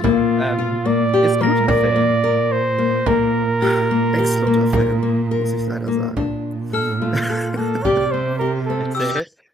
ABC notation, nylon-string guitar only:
X:1
M:11/8
L:1/8
Q:1/4=108
K:Bb
V:1 name="Nylon-string guitar"
B,2 F B, G B, B B, B2 B, | B,2 G B, G B, B B, B2 B, | D2 A A, A B, G C G C2 |]